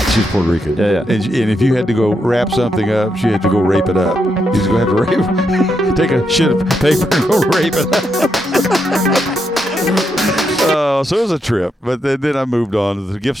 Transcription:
Already playing: ambient pad F#3
0.07 analog synth bass B1, acid bass F#3, snare, shekere
0.18 ambient pad F#3, acid bass F#3
0.38 acid bass G3
0.48 acid bass F#3
0.69 acid bass F#4
0.79 acid bass G3
0.89 acid bass G4
0.99 acid bass F#3
1.09 acid bass F#3
1.20 acid bass F#4
1.60 acid bass F#4
1.71 acid bass G4
1.81 acid bass F#3
2.01 acid bass G3
2.12 acid bass F#3
2.32 acid bass F#4
2.42 acid bass G3
2.52 acid bass G4
2.63 acid bass F#3
2.73 acid bass F#3
2.83 acid bass F#4
3.24 acid bass F#4
3.34 acid bass G4
3.44 acid bass F#3, analog synth lead C#5
3.54 analog synth lead F#4
3.65 acid bass G3, analog synth lead F#4
3.75 acid bass F#3, analog synth lead C#5
3.85 analog synth lead F#4
3.95 analog synth lead F#4, acid bass F#4
4.05 acid bass G3, analog synth lead B4
4.16 analog synth lead F#4, acid bass G4
4.26 acid bass F#3, analog synth lead F#4
4.36 acid bass F#3, analog synth lead F#4
4.46 acid bass F#4, analog synth lead B4
4.87 acid bass F#4
4.97 acid bass G4
5.07 acid bass F#3, analog synth lead C#5
5.18 analog synth lead F#4
5.28 acid bass G3, analog synth lead F#4
5.38 acid bass F#3, analog synth lead C#5
5.48 analog synth lead F#4
5.58 analog synth lead F#4, acid bass F#4
5.69 acid bass G3, analog synth lead B4
5.79 analog synth lead F#4, acid bass G4
5.89 acid bass F#3, analog synth lead F#4
5.99 acid bass F#3, analog synth lead F#4
6.09 acid bass F#3, analog synth lead A#4
6.20 acid bass A#3
6.40 acid bass F3
6.50 acid bass A#3
6.61 acid bass F#3
6.71 acid bass F#3, ambient pad F#3, analog synth lead C#5, kick, snare, closed hi-hat, riser
6.81 analog synth lead F#4, cross-stick, closed hi-hat
6.91 acid bass G3, analog synth lead F#4, open hi-hat
7.01 acid bass F#3, analog synth lead C#5, closed hi-hat
7.11 analog synth lead F#4, kick, snare, closed hi-hat
7.22 analog synth lead F#4, acid bass F#4, closed hi-hat
7.32 acid bass G3, analog synth lead B4, open hi-hat
7.42 analog synth lead F#4, acid bass G4, cross-stick, closed hi-hat
7.52 acid bass F#3, analog synth lead F#4, kick, snare, closed hi-hat
7.63 acid bass F#3, analog synth lead F#4, closed hi-hat
7.73 acid bass F#4, analog synth lead B4, open hi-hat
7.83 closed hi-hat
7.93 kick, cross-stick, snare, closed hi-hat
8.03 closed hi-hat
8.14 acid bass F#4, open hi-hat
8.24 acid bass G4, closed hi-hat
8.34 acid bass F#3, analog synth lead B4, kick, snare, closed hi-hat
8.44 analog synth lead C#4, closed hi-hat
8.54 acid bass G3, analog synth lead C#4, cross-stick, open hi-hat
8.65 acid bass F#3, analog synth lead B4, closed hi-hat
8.75 analog synth lead C#4, kick, snare, closed hi-hat
8.85 analog synth lead C#4, acid bass F#4, closed hi-hat
8.95 acid bass G3, analog synth lead A#4, open hi-hat
9.05 analog synth lead C#4, acid bass G4, cross-stick, closed hi-hat
9.16 acid bass F#3, analog synth lead C#4, kick, snare, closed hi-hat
9.26 acid bass F#3, analog synth lead C#4, closed hi-hat
9.36 acid bass F#4, analog synth lead A#4, open hi-hat
9.46 closed hi-hat
9.56 kick, snare, closed hi-hat
9.67 cross-stick, closed hi-hat
9.77 acid bass F#4, open hi-hat
9.87 acid bass G4
9.97 acid bass F#3, analog synth lead C#5, kick, snare, closed hi-hat
10.07 analog synth lead F#4, closed hi-hat
10.18 acid bass G3, analog synth lead F#4, snare, open hi-hat
10.28 acid bass F#3, analog synth lead C#5, closed hi-hat
10.38 analog synth lead F#4, kick, snare, closed hi-hat
10.48 acid bass F#4, analog synth lead F#4, closed hi-hat
10.58 acid bass G3, analog synth lead B4, snare, open hi-hat
10.69 analog synth lead F#4, acid bass G4, closed hi-hat

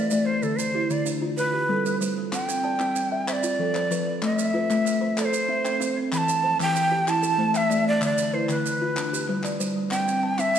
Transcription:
Already playing: kalimba A3 A4 B4 C5 D5, shakuhachi D5
0.11 kalimba A3 D5, maracas
0.26 kalimba A3, shakuhachi C5
0.43 kalimba D3, shakuhachi A4, maracas
0.58 kalimba D3, shakuhachi C5, maracas
0.74 kalimba E4 G4
0.90 kalimba D3, shakuhachi D5, maracas
1.05 kalimba D3 D4, maracas
1.22 kalimba F4
1.37 kalimba D3 F4, shakuhachi B4, maracas
1.53 kalimba G4
1.69 kalimba G3 C4 A4
1.85 kalimba G3 B4, maracas
2.01 kalimba G3 C5, maracas
2.18 kalimba G3
2.33 kalimba C4, shakuhachi G5, clap, maracas
2.48 kalimba C4, maracas
2.64 kalimba D5 A5
2.79 kalimba C4, clap, maracas
2.96 kalimba C4, clap, maracas
3.12 kalimba E5
3.27 kalimba C4 C5, shakuhachi E5, clap, maracas
3.33 shakuhachi D5
3.43 kalimba F4, maracas
3.59 kalimba F3 A4
3.75 kalimba F3 C5, clap, maracas
3.91 kalimba F3 B4, clap, maracas
4.07 kalimba F3
4.22 kalimba A3, shakuhachi D#5, clap, maracas
4.36 kalimba A3, shakuhachi E5, maracas
4.54 kalimba F4 B4
4.70 kalimba A3, clap, maracas
4.86 kalimba A3, clap, maracas
5.01 kalimba C5
5.17 kalimba A3 A4, shakuhachi D5, clap, maracas
5.25 shakuhachi C5
5.33 kalimba C5, maracas
5.49 kalimba C4 E5
5.65 kalimba C4 G5, clap, maracas
5.80 kalimba C4 F5, clap, maracas
5.96 kalimba C4
6.12 kalimba E3, shakuhachi B5, clap, maracas
6.18 shakuhachi A5
6.28 kalimba E3, maracas
6.44 kalimba F3 C5
6.59 kalimba E3, shakuhachi G5, clap, maracas
6.76 kalimba E3, clap, maracas
6.92 kalimba G4
7.07 kalimba E3 E4, shakuhachi A5, clap, maracas
7.23 kalimba A4, maracas
7.38 kalimba A3 C5
7.54 kalimba A3 E5, shakuhachi E5, clap, maracas
7.70 kalimba A3 D5, clap, maracas
7.86 kalimba A3, shakuhachi D5
8.01 kalimba D3, shakuhachi D5, clap, maracas
8.18 kalimba D3, maracas
8.33 kalimba E4 B4, shakuhachi C5
8.49 kalimba D3, shakuhachi B4, clap, maracas
8.65 kalimba D3, maracas
8.82 kalimba F4
8.97 kalimba D3 D4, clap, maracas
9.13 kalimba G4, maracas
9.28 kalimba G3 B4, clap
9.43 kalimba G3 D5, clap, maracas
9.60 kalimba G3 C5, maracas
9.76 kalimba G3
9.91 kalimba C4, shakuhachi G5, clap, maracas
10.08 kalimba C4, maracas
10.23 kalimba A5
10.38 kalimba C4, shakuhachi E5, clap, maracas
10.54 kalimba C4, clap, maracas

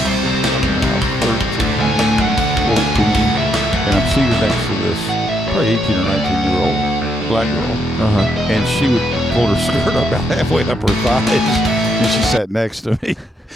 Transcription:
Already playing: distorted electric guitar C3 G3 C4
0.04 picked electric bass C2, distorted electric guitar C3 G3 C4, lead electric guitar C5, crash
0.24 picked electric bass C2, distorted electric guitar C3 G3 C4
0.44 picked electric bass C2, distorted electric guitar C3 G3 C4, snare, crash
0.63 picked electric bass E2, distorted electric guitar C3 G3 C4, kick
0.82 picked electric bass C2, distorted electric guitar C3 G3 C4, kick, crash
1.02 picked electric bass C2, distorted electric guitar C3 G3 C4, kick
1.21 picked electric bass C2, distorted electric guitar C3 G3 C4, snare, crash
1.41 picked electric bass A1, distorted electric guitar C3 G3 C4, kick
1.60 picked electric bass D2, distorted electric guitar D3 A3 D4, kick, crash
1.79 picked electric bass D2, distorted electric guitar D3 A3 D4, lead electric guitar G#5
1.99 picked electric bass D2, distorted electric guitar D3 A3 D4, snare, crash
2.18 picked electric bass F#2, distorted electric guitar D3 A3 D4, lead electric guitar F#5, kick
2.37 picked electric bass D2, distorted electric guitar D3 A3 D4, lead electric guitar F#5, kick, crash
2.57 picked electric bass D2, distorted electric guitar D3 A3 D4, kick
2.69 lead electric guitar G#5
2.75 picked electric bass D2, distorted electric guitar D3 A3 D4, snare, crash
2.95 picked electric bass B1, distorted electric guitar D3 A3 D4, lead electric guitar F#5, kick
3.14 picked electric bass C#2, distorted electric guitar A2 E3 A3, kick, crash
3.34 picked electric bass C#2, distorted electric guitar A2 E3 A3
3.38 lead electric guitar E5
3.53 picked electric bass C#2, distorted electric guitar A2 E3 A3, lead electric guitar E5, snare, crash
3.72 picked electric bass F#2, distorted electric guitar A2 E3 A3, lead electric guitar F#5, kick
3.92 picked electric bass E1, distorted electric guitar E2 B2 E3, lead electric guitar E5, kick, crash
4.11 picked electric bass E1, distorted electric guitar E2 B2 E3, kick
4.30 picked electric bass E1, distorted electric guitar E2 B2 E3, snare
4.50 picked electric bass B1, distorted electric guitar E2 B2 E3, snare
4.70 picked electric bass A1, distorted electric guitar A2 E3 A3
4.88 picked electric bass A1
5.07 picked electric bass A1, lead electric guitar F#5
5.27 picked electric bass A1, distorted electric guitar A2 E3 A3, lead electric guitar E5
5.47 picked electric bass A1, lead electric guitar C#5
5.67 picked electric bass A1
5.75 lead electric guitar C#5
5.85 picked electric bass D#2, distorted electric guitar A2 E3 A3
6.04 picked electric bass D2, distorted electric guitar D3 A3 D4, lead electric guitar D5
6.24 picked electric bass D2, lead electric guitar F#5
6.44 picked electric bass D2
6.63 picked electric bass D2, distorted electric guitar D3 A3 D4
6.82 picked electric bass D2
7.01 picked electric bass D2
7.21 picked electric bass D2, distorted electric guitar D3 A3 D4
7.40 picked electric bass D2, distorted electric guitar D3 A3 D4
7.59 picked electric bass E1, distorted electric guitar E2 B2 E3
7.78 picked electric bass E1
7.98 picked electric bass E1
8.17 picked electric bass E1, distorted electric guitar E2 B2 E3, lead electric guitar E5
8.36 picked electric bass E1, lead electric guitar D#5
8.55 picked electric bass E1, lead electric guitar B4
8.75 picked electric bass E1, distorted electric guitar E2 B2 E3
8.84 lead electric guitar B4
8.95 picked electric bass E1, distorted electric guitar E2 B2 E3
9.12 picked electric bass E1, distorted electric guitar E2 B2, lead electric guitar C#5
9.16 distorted electric guitar E3
9.31 picked electric bass E1, lead electric guitar E5
9.54 picked electric bass E1
9.71 picked electric bass E1, distorted electric guitar E2 B2 E3
9.92 picked electric bass E1
10.11 picked electric bass E1
10.29 picked electric bass E1, distorted electric guitar E2 B2 E3
10.49 picked electric bass E1, distorted electric guitar E2 B2 E3
10.69 picked electric bass G#1
10.87 picked electric bass A1, distorted electric guitar A2 E3 A3, kick, crash
11.07 picked electric bass A1, kick, crash
11.27 picked electric bass A1, lead electric guitar G#5, snare, crash
11.45 picked electric bass A1, distorted electric guitar A2 E3 A3, lead electric guitar F#5, crash
11.55 kick
11.64 picked electric bass A1, distorted electric guitar A2 E3 A3, lead electric guitar E5, kick, crash
11.84 picked electric bass A1, crash
11.96 lead electric guitar E5
12.04 picked electric bass A1, distorted electric guitar A2 E3 A3, snare, crash
12.23 picked electric bass D2, distorted electric guitar D3 A3 D4, lead electric guitar F#5, kick, crash

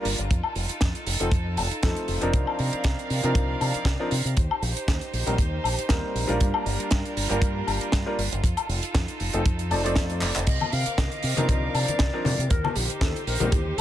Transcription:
Already playing: violin section G3 D4 F4 A#4
0.05 fingered electric bass G1, open hi-hat
0.18 fingered electric bass G1, closed hi-hat
0.30 fingered electric bass F2, violin section D#4 A4, kick, closed hi-hat
0.43 high woodblock
0.55 fingered electric bass F1, open hi-hat
0.69 closed hi-hat
0.81 fingered electric bass F2, kick, snare, closed hi-hat
0.95 closed hi-hat
1.06 fingered electric bass F1, open hi-hat
1.20 fingered electric bass F1, grand piano F3 A3 C4 D#4 A4, closed hi-hat
1.32 fingered electric bass F2, kick, closed hi-hat
1.57 fingered electric bass F1, open hi-hat, high woodblock
1.71 closed hi-hat
1.82 fingered electric bass F2, grand piano F3 A3 C4 D#4 A4, kick, snare, closed hi-hat
1.96 closed hi-hat
2.08 fingered electric bass F1, open hi-hat
2.21 fingered electric bass F1, grand piano F3 C4 D4 D#4 A#4, closed hi-hat
2.33 fingered electric bass C2, violin section C4 A#4 D5 F5, kick, closed hi-hat
2.47 high woodblock
2.59 fingered electric bass C3, open hi-hat
2.73 muted fingered electric bass stroke, closed hi-hat
2.84 fingered electric bass C2, kick, snare, closed hi-hat
2.99 closed hi-hat
3.10 fingered electric bass C3, open hi-hat
3.23 fingered electric bass C3, grand piano F3 C4 D4 D#4 A#4, closed hi-hat
3.35 fingered electric bass C2, kick, closed hi-hat
3.61 fingered electric bass C3, open hi-hat, high woodblock
3.74 muted fingered electric bass stroke, closed hi-hat
3.85 fingered electric bass C2, kick, snare, closed hi-hat
3.99 grand piano F3 C4 D4 D#4 A#4
4.11 fingered electric bass C3, open hi-hat
4.25 fingered electric bass C3, closed hi-hat
4.37 fingered electric bass D#2, violin section D#4 G4 C5, kick, closed hi-hat
4.51 high woodblock
4.62 fingered electric bass A#1, open hi-hat
4.77 closed hi-hat
4.88 fingered electric bass D#2, kick, snare, closed hi-hat
5.01 closed hi-hat
5.13 fingered electric bass A#1, open hi-hat
5.27 fingered electric bass A#1, grand piano G3 A#3 C4 D#4 A#4, closed hi-hat
5.38 fingered electric bass D#2, kick, closed hi-hat
5.64 fingered electric bass A#1, open hi-hat, high woodblock
5.79 closed hi-hat
5.89 fingered electric bass D#2, grand piano G3 A#3 C4 D#4 A#4, kick, snare, closed hi-hat
6.15 fingered electric bass A#1, open hi-hat
6.28 fingered electric bass A#1, grand piano G3 A#3 D4 F4 A#4, closed hi-hat
6.40 fingered electric bass G2, violin section G3 D4 F4 A#4, kick, closed hi-hat
6.54 high woodblock
6.66 fingered electric bass G1, open hi-hat
6.80 closed hi-hat
6.91 fingered electric bass G2, kick, snare, closed hi-hat
7.05 closed hi-hat
7.17 fingered electric bass G1, open hi-hat
7.29 fingered electric bass G1, grand piano G3 A#3 D4 F4 A#4, closed hi-hat
7.42 fingered electric bass G2, kick, closed hi-hat
7.67 fingered electric bass G1, open hi-hat, high woodblock
7.81 closed hi-hat
7.92 fingered electric bass G2, kick, snare, closed hi-hat
8.06 grand piano G3 A#3 D4 F4 A#4
8.18 fingered electric bass G1, open hi-hat
8.32 fingered electric bass G1, closed hi-hat
8.43 fingered electric bass F2, violin section D#4 A4, kick, closed hi-hat
8.57 closed hi-hat, high woodblock
8.69 fingered electric bass F1, open hi-hat
8.83 closed hi-hat
8.95 fingered electric bass F2, kick, snare, closed hi-hat
9.08 closed hi-hat
9.20 fingered electric bass F1, open hi-hat
9.33 fingered electric bass F1, grand piano F3 A3 C4 D#4 A4, closed hi-hat
9.46 fingered electric bass F2, kick, closed hi-hat
9.59 closed hi-hat
9.71 fingered electric bass F1, grand piano F3 A3 C4 D#4 D5, open hi-hat, high woodblock
9.83 grand piano F3 A3 C4 D#4 D5, closed hi-hat
9.96 fingered electric bass F2, kick, snare, closed hi-hat
10.10 closed hi-hat
10.21 fingered electric bass F1, clap, open hi-hat
10.36 fingered electric bass F1, clap, closed hi-hat
10.47 fingered electric bass C2, violin section C4 A#4 F5 D6, flute D#5, kick, closed hi-hat, crash
10.61 high conga, high woodblock
10.72 fingered electric bass C3, flute F5, open hi-hat
10.86 muted fingered electric bass stroke, closed hi-hat
10.98 fingered electric bass C2, flute D#5, kick, snare, closed hi-hat, high conga
11.12 closed hi-hat
11.23 fingered electric bass C3, open hi-hat
11.36 fingered electric bass C3, grand piano F3 C4 D4 D#4 A#4, closed hi-hat, high conga
11.49 fingered electric bass C2, flute D#5, kick, closed hi-hat
11.74 fingered electric bass C3, flute D5, open hi-hat, high woodblock
11.88 muted fingered electric bass stroke, closed hi-hat, high conga
11.99 fingered electric bass C2, kick, snare, closed hi-hat
12.13 grand piano F3 C4 D4 D#4 A#4
12.25 fingered electric bass C3, open hi-hat, high conga, low conga
12.39 fingered electric bass C3, closed hi-hat
12.50 fingered electric bass D#2, violin section D#4 G4 C5, flute A#4, kick, closed hi-hat
12.64 high conga, high woodblock
12.75 fingered electric bass A#1, flute G4, open hi-hat
12.90 closed hi-hat
13.01 fingered electric bass D#2, flute A4, kick, snare, closed hi-hat, high conga
13.16 closed hi-hat
13.26 fingered electric bass A#1, flute A#4, open hi-hat
13.40 fingered electric bass A#1, grand piano G3 A#3 C4 D#4 A#4, closed hi-hat, high conga
13.52 fingered electric bass D#2, flute G4, kick, closed hi-hat
13.77 flute A4

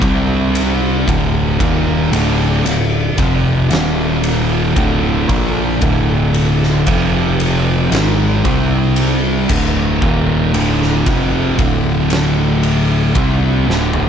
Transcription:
0.01 picked electric bass C2, distorted electric guitar C3 G3 C4, string machine C3 G3 D4, kick, ride
0.55 ride
1.07 picked electric bass D1, distorted electric guitar D2 A2 D3, string machine A3 D4 E5, kick, ride
1.59 picked electric bass D#1, distorted electric guitar D#2 A#2 D#3, kick, ride
2.11 picked electric bass D1, distorted electric guitar D2 A2 D3, ride
2.65 picked electric bass D1, distorted electric guitar D2 A2, ride
3.18 picked electric bass F1, distorted electric guitar F2 C3 F3, kick, ride
3.70 picked electric bass D#1, distorted electric guitar D#2 A#2 D#3, string machine D#3 A#3 F4, snare, ride
4.24 ride
4.76 picked electric bass D1, distorted electric guitar D2 A2 D3, string machine D3 E4 A4, kick, ride
5.29 picked electric bass A#1, distorted electric guitar A#2 F3 A#3, kick, ride
5.81 picked electric bass D1, distorted electric guitar D2 A2 D3, kick, ride
6.34 ride
6.63 snare
6.87 picked electric bass F1, distorted electric guitar F2 C3 F3, string machine F3 C4 G4, kick, ride
7.40 ride
7.91 picked electric bass G#1, distorted electric guitar G#2 D#3 G#3, string machine F3 D4 E5, snare, ride
8.44 picked electric bass C2, string machine C3 G3 D4, distorted electric guitar C3 G3 C4, kick, ride
8.96 ride
9.48 picked electric bass D1, distorted electric guitar D2 A2 D3, string machine A3 D4 E5, kick, crash
10.02 picked electric bass D#1, distorted electric guitar D#2 A#2 D#3, kick
10.53 picked electric bass D1, distorted electric guitar D2 A2 D3, ride
10.82 snare
11.06 picked electric bass F1, distorted electric guitar F2 C3 F3, kick, ride
11.58 picked electric bass D1, distorted electric guitar D2 A2 D3, kick, ride
12.10 snare, ride
12.63 ride
13.15 picked electric bass C2, distorted electric guitar C3 G3 C4, kick, ride
13.67 picked electric bass D1, distorted electric guitar D2 A2 D3, snare
13.94 floor tom

